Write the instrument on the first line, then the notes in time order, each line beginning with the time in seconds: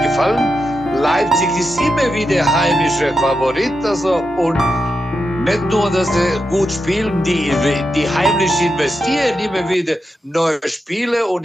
grand piano
Already playing: A#1 D3 F4 D#5 F5 G5
0.38 D4 G5
0.86 F4
1.07 A5
1.31 F3 A#5
1.78 A#1 C6
2.27 D3
2.47 A#5
2.71 F4 A5
3.17 G4 A#5
3.66 D4
4.12 F4
4.55 B1
4.60 D6
5.13 F3
5.62 G3 G4
6.08 C2 C6
6.59 E3
7.06 G3 G4
7.49 D2 D5
8.03 F3
8.25 A#5
8.50 F4 A5
9.01 A#4 G5
9.56 F4